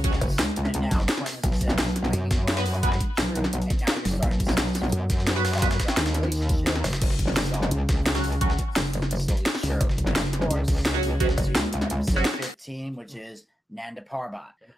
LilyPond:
<<
  \new Staff \with { instrumentName = "Synth stab" } { \time 4/4 \key b \mixolydian \tempo 4 = 172 <fis cis' fis'>16 r2. r8. | r2. r16 <b fis' b'>16 r8 | <b fis' b'>16 r2. r8. | r2. r16 <b fis' b'>16 r8 |
<b fis' b'>16 r2. r8. | r2. r16 <fis cis' fis'>16 r8 | <fis cis' fis'>16 r2. r8. | r2. r16 <fis cis' fis'>16 r8 |
<fis cis' fis'>16 r2 r8 <fis cis' fis'>16 r4 | }
  \new Staff \with { instrumentName = "Wobble bass" } { \clef bass \time 4/4 \key b \mixolydian cis,8 r2 fis,,8 r4 | r2 fis,2~ | fis,8 r2. fis,,8 | r2 fis,2~ |
fis,8 r8 dis,2~ dis,8 r8 | r2 cis,2~ | cis,8 r2. cis,8 | r2 cis,2~ |
cis,8 r2 fis,,8 r4 | }
  \new Staff \with { instrumentName = "Wobble bass" } { \clef bass \time 4/4 \key b \mixolydian r8 fis,,8 cis,4. r4. | b,,4 b,,4 r2 | r4 b,,4. r4. | b,,4 b,,4 r2 |
r2. r8 fis,,8 | fis,,4 fis,,4 r2 | r4 fis,,4. r4. | fis,,4 fis,,4 r2 |
r8 fis,,8 cis,4. r4. | }
  \new DrumStaff \with { instrumentName = "Drums" } \drummode { \time 4/4 <hh bd>16 sn16 <hh bd>8 <hh sn>8 hh16 sn16 hh8 <hh bd sn>16 sn16 <hh sn>16 sn16 <hh hho sn>8 | <hh bd>16 sn16 <hh bd>16 sn16 <hh sn>16 sn16 <hh sn>16 sn16 hh8 <hh bd sn>8 <hh sn>16 <hh sn>16 hho16 hh16 | <hh bd>16 sn16 <hh bd>8 <hh sn>8 hh16 sn16 hh16 hh16 <hh bd sn>16 hh16 <hh sn>16 sn16 <hh hho sn>8 | <hh bd>16 sn16 <hh bd>16 sn16 <hh sn>16 sn16 <hh sn>16 sn16 hh8 <hh bd sn>16 sn16 <hh sn>16 sn16 <hh hho sn>16 <hh sn>32 <hh sn>32 |
<hh bd sn>16 <hh sn>16 <hh bd sn>16 <hh sn>16 <hh sn>16 <hh sn>16 <hh sn>16 sn16 hh16 sn16 <hh bd>8 <hh sn>16 sn16 <hh hho sn>16 <hh sn>16 | <cymc hh bd>16 sn16 <hh bd>16 sn16 <hh sn>16 sn16 <hh sn>16 sn16 hh8 <hh bd sn>8 <hh sn>16 <hh sn>16 hho16 hh16 | <hh bd>16 sn16 <hh bd>8 <hh sn>8 hh16 sn16 hh16 hh16 <hh bd sn>16 hh16 <hh sn>16 sn16 <hh hho sn>8 | <hh bd>16 sn16 <hh bd>16 sn16 <hh sn>16 sn16 <hh sn>16 sn16 hh8 <hh bd sn>16 sn16 <hh sn>16 sn16 <hh hho>8 |
<hh bd>16 sn16 <hh bd>8 <hh sn>8 hh16 sn16 hh8 <hh bd sn>16 sn16 <hh sn>16 sn16 <hh hho sn>8 | }
>>